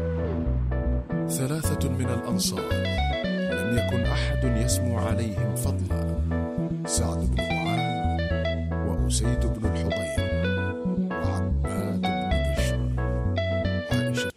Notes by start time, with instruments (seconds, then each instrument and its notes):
Already playing: fretless electric bass E2, lead electric guitar B4
0.18 tine electric piano B3 E4 A4 D5
0.46 fretless electric bass B1
0.71 tine electric piano B3 E4 A4 D5
0.85 fretless electric bass B1
1.09 fretless electric bass E3, tine electric piano B3 E4 A4 D5
1.63 fretless electric bass F#2, tine electric piano B3 E4 A4 C#5
1.78 fretless electric bass E2
1.91 fretless electric bass F#2
2.04 tine electric piano B3 E4 A4 C#5
2.31 fretless electric bass F#3
2.44 fretless electric bass F#3
2.57 tine electric piano B3 E4 A4 B4, lead electric guitar A4
2.70 fretless electric bass F#2, lead electric guitar C#5
2.85 lead electric guitar E5
2.97 fretless electric bass C#2, lead electric guitar F#5
3.10 tine electric piano B3 E4 A4 C#5, lead electric guitar E5
3.24 fretless electric bass F#3, lead electric guitar D5
3.39 lead electric guitar C#5
3.49 tine electric piano B3 E4 A4 E5, lead electric guitar B4
3.76 fretless electric bass F#2, lead electric guitar E5
3.91 lead electric guitar C#5
4.03 fretless electric bass B1, tine electric piano B3 E4 A4 D5, lead electric guitar D5
4.43 tine electric piano B3 E4 A4 E5
4.71 fretless electric bass F#2
4.97 tine electric piano B3 E4 A4 D5
5.10 fretless electric bass F#2
5.37 fretless electric bass B2, tine electric piano B3 E4 A4 D5
5.64 fretless electric bass F#2
5.90 fretless electric bass E2, tine electric piano B3 E4 A4 D5
6.17 fretless electric bass E2
6.31 tine electric piano B3 E4 A4 D5
6.57 fretless electric bass E3
6.70 fretless electric bass E3
6.84 tine electric piano B3 E4 A4 D5
6.97 fretless electric bass E2
7.24 fretless electric bass B1
7.38 tine electric piano B3 E4 A4 E5, lead electric guitar E5
7.50 fretless electric bass E3, lead electric guitar G5
7.66 lead electric guitar F5
7.77 tine electric piano B3 E4 A4 D5, lead electric guitar F#5
8.04 fretless electric bass E2
8.19 lead electric guitar D5
8.30 fretless electric bass E2, tine electric piano B3 E4 A4 E5, lead electric guitar C#5
8.45 lead electric guitar E5
8.71 tine electric piano B3 E4 A4 C#5
8.97 fretless electric bass B1
9.24 tine electric piano B3 E4 A4 D5
9.37 fretless electric bass B1
9.64 fretless electric bass E2, tine electric piano B3 E4 A4 D5
9.92 lead electric guitar E5
10.17 fretless electric bass F#2, tine electric piano B3 E4 A4 C#5, lead electric guitar C#5
10.31 fretless electric bass E2
10.44 fretless electric bass F#2, lead electric guitar B4
10.57 tine electric piano B3 E4 A4 B4
10.85 fretless electric bass F#3
10.97 fretless electric bass F#3
11.10 tine electric piano B3 E4 A4 C#5
11.23 fretless electric bass F#2
11.50 fretless electric bass C#2
11.64 tine electric piano B3 E4 A4 E5
11.77 fretless electric bass F#3
12.03 tine electric piano B3 E4 A4 C#5, lead electric guitar F#5
12.31 fretless electric bass C#2, lead electric guitar E5
12.57 fretless electric bass B1, tine electric piano B3 E4 A4 C#5, lead electric guitar D5
12.97 tine electric piano B3 E4 A4 C#5
13.24 fretless electric bass F#2
13.38 lead electric guitar E5
13.50 tine electric piano B3 E4 A4 E5
13.64 fretless electric bass F#2, lead electric guitar D5
13.90 fretless electric bass B2, tine electric piano B3 E4 A4 C#5, lead electric guitar C#5
14.17 lead electric guitar B4